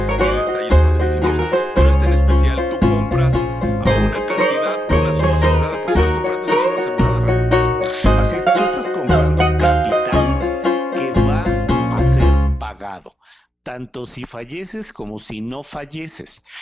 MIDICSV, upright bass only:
0, 0, Header, 1, 2, 480
1, 0, Start_track
1, 0, Key_signature, -5, "major"
1, 0, Tempo, 522648
1, 1614, Time_signature, 4, 2, 24, 8
1, 12368, End_track
2, 0, Start_track
2, 0, Title_t, "Upright bass"
2, 0, Program_c, 0, 32
2, 0, Note_on_c, 0, 32, 96
2, 321, Note_off_c, 0, 32, 0
2, 656, Note_on_c, 0, 39, 105
2, 1281, Note_off_c, 0, 39, 0
2, 1625, Note_on_c, 0, 37, 103
2, 2248, Note_off_c, 0, 37, 0
2, 2588, Note_on_c, 0, 32, 107
2, 2761, Note_off_c, 0, 32, 0
2, 2855, Note_on_c, 0, 36, 76
2, 3041, Note_off_c, 0, 36, 0
2, 3060, Note_on_c, 0, 34, 82
2, 3304, Note_off_c, 0, 34, 0
2, 3330, Note_on_c, 0, 32, 82
2, 3519, Note_off_c, 0, 32, 0
2, 3538, Note_on_c, 0, 32, 94
2, 3715, Note_off_c, 0, 32, 0
2, 4501, Note_on_c, 0, 39, 110
2, 5126, Note_off_c, 0, 39, 0
2, 5465, Note_on_c, 0, 39, 97
2, 5640, Note_off_c, 0, 39, 0
2, 6422, Note_on_c, 0, 34, 112
2, 7046, Note_off_c, 0, 34, 0
2, 7385, Note_on_c, 0, 32, 96
2, 7560, Note_off_c, 0, 32, 0
2, 8348, Note_on_c, 0, 39, 110
2, 8969, Note_off_c, 0, 39, 0
2, 9298, Note_on_c, 0, 37, 94
2, 9474, Note_off_c, 0, 37, 0
2, 10248, Note_on_c, 0, 32, 104
2, 10427, Note_off_c, 0, 32, 0
2, 10526, Note_on_c, 0, 32, 78
2, 10714, Note_off_c, 0, 32, 0
2, 10737, Note_on_c, 0, 34, 95
2, 10980, Note_off_c, 0, 34, 0
2, 11008, Note_on_c, 0, 36, 81
2, 11195, Note_off_c, 0, 36, 0
2, 11205, Note_on_c, 0, 37, 88
2, 11461, Note_off_c, 0, 37, 0
2, 12368, End_track
0, 0, End_of_file